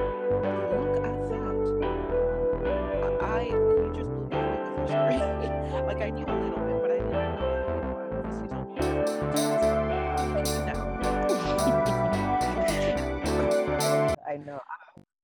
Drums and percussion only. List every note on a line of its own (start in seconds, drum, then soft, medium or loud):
8.82 tambourine medium
9.07 tambourine medium
9.36 tambourine medium
9.62 tambourine soft
10.17 tambourine soft
10.45 tambourine medium
10.74 tambourine soft
11.04 tambourine soft
11.29 tambourine medium
11.58 tambourine medium
11.86 tambourine soft
12.13 tambourine soft
12.41 tambourine soft
12.68 tambourine medium
12.97 tambourine soft
13.26 tambourine soft
13.51 tambourine medium
13.80 tambourine medium
14.08 tambourine soft